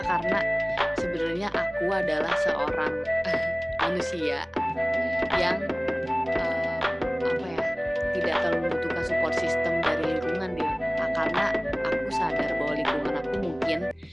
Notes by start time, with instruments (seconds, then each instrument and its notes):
Already playing: 808-style bass A1
0.03 flute A5, closed hi-hat
0.22 flute E5, closed hi-hat
0.29 808-style bass A1, kick, closed hi-hat
0.35 closed hi-hat
0.41 closed hi-hat
0.60 closed hi-hat
0.79 flute D5, clap, closed hi-hat
0.98 808-style bass A1, flute C5, kick, closed hi-hat
1.16 flute B4, closed hi-hat
1.26 closed hi-hat
1.35 open hi-hat
1.54 808-style bass E1, flute E5, kick, closed hi-hat
1.73 flute D5
1.92 closed hi-hat
2.11 closed hi-hat
2.17 808-style bass E1, kick, closed hi-hat
2.24 closed hi-hat
2.30 flute D5, clap, closed hi-hat
2.36 closed hi-hat
2.42 closed hi-hat
2.49 808-style bass E1, kick, closed hi-hat
2.58 flute C5
2.68 808-style bass E1, flute B4, kick, closed hi-hat
2.86 808-style bass E1, kick, closed hi-hat
3.05 flute E5, closed hi-hat
3.24 flute E5, closed hi-hat
3.31 808-style bass E1, kick, closed hi-hat
3.37 closed hi-hat
3.43 closed hi-hat
3.62 closed hi-hat
3.81 flute D5, clap, closed hi-hat
3.99 808-style bass E1, flute C5, kick, closed hi-hat
4.06 closed hi-hat
4.12 closed hi-hat
4.19 flute B4, closed hi-hat
4.25 closed hi-hat
4.31 closed hi-hat
4.56 808-style bass A1, tine electric piano C3, flute A5, kick, closed hi-hat
4.75 tine electric piano B3, flute E5
4.94 808-style bass E2, tine electric piano C4, closed hi-hat
5.08 808-style bass A1
5.13 closed hi-hat
5.19 808-style bass A1, kick, closed hi-hat
5.25 closed hi-hat
5.31 tine electric piano C3, flute E5, clap, closed hi-hat
5.38 closed hi-hat
5.44 closed hi-hat
5.51 808-style bass A1, tine electric piano A3, kick, closed hi-hat
5.60 flute D5
5.69 808-style bass A1, tine electric piano C3, flute C5, kick, closed hi-hat
5.88 808-style bass A1, tine electric piano C3, kick, closed hi-hat
6.07 tine electric piano C3, flute A5, closed hi-hat
6.26 tine electric piano B3, flute E5, closed hi-hat
6.32 808-style bass A1, kick, closed hi-hat
6.39 closed hi-hat
6.45 tine electric piano C4, closed hi-hat
6.64 closed hi-hat
6.82 tine electric piano C3, flute D5, clap, closed hi-hat
7.01 808-style bass A1, tine electric piano B3, flute C5, kick, closed hi-hat
7.20 tine electric piano C3, flute B4, closed hi-hat
7.30 closed hi-hat
7.39 tine electric piano C3, open hi-hat
7.58 808-style bass E1, tine electric piano B2, flute E5, kick, closed hi-hat
7.76 tine electric piano B3, flute D5
7.96 tine electric piano B4, closed hi-hat
8.15 closed hi-hat
8.21 808-style bass E1, kick, closed hi-hat
8.27 closed hi-hat
8.34 tine electric piano B2, flute D5, clap, closed hi-hat
8.40 closed hi-hat
8.46 closed hi-hat
8.52 808-style bass E1, tine electric piano B3, kick, closed hi-hat
8.62 flute C5
8.71 808-style bass E1, tine electric piano B2, flute B4, kick, closed hi-hat
8.90 808-style bass E1, tine electric piano B2, kick, closed hi-hat
9.09 tine electric piano B2, flute E5, closed hi-hat
9.28 tine electric piano B3, flute E5, closed hi-hat
9.34 808-style bass E1, kick, closed hi-hat
9.41 closed hi-hat
9.46 tine electric piano B4, closed hi-hat
9.66 closed hi-hat
9.84 tine electric piano B2, flute D5, clap, closed hi-hat
10.03 808-style bass E1, tine electric piano B3, flute C5, kick, closed hi-hat
10.10 closed hi-hat
10.16 closed hi-hat
10.22 tine electric piano B2, flute B4, closed hi-hat
10.29 closed hi-hat
10.35 closed hi-hat
10.41 tine electric piano B2
10.60 808-style bass A1, tine electric piano C3, flute A5, kick, closed hi-hat
10.79 tine electric piano B3, flute E5
10.97 808-style bass E2, tine electric piano C4, closed hi-hat
11.12 808-style bass A1
11.17 closed hi-hat
11.23 808-style bass A1, kick, closed hi-hat
11.29 closed hi-hat
11.35 tine electric piano C3, flute E5, clap, closed hi-hat
11.42 closed hi-hat
11.48 closed hi-hat
11.54 808-style bass A1, tine electric piano A3, kick, closed hi-hat
11.64 flute D5
11.73 808-style bass A1, tine electric piano C3, flute C5, kick, closed hi-hat
11.92 808-style bass A1, tine electric piano C3, kick, closed hi-hat
12.11 tine electric piano C3, flute A5, closed hi-hat
12.30 tine electric piano B3, flute E5, closed hi-hat
12.36 808-style bass A1, kick, closed hi-hat
12.42 closed hi-hat
12.48 tine electric piano C4, closed hi-hat
12.67 closed hi-hat
12.86 tine electric piano C3, flute D5, clap, closed hi-hat
13.05 808-style bass A1, tine electric piano B3, flute C5, kick, closed hi-hat
13.24 tine electric piano C3, flute B4, closed hi-hat
13.34 closed hi-hat
13.43 tine electric piano C3, open hi-hat
13.62 808-style bass E1, tine electric piano B2, flute E5, kick, closed hi-hat
13.80 tine electric piano B3, flute D5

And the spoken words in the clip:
Karena sebenarnya aku adalah seorang manusia yang uh, apa ya tidak terlalu membutuhkan support system dari lingkungan dia karena aku sadar bahwa lingkungan aku mungkin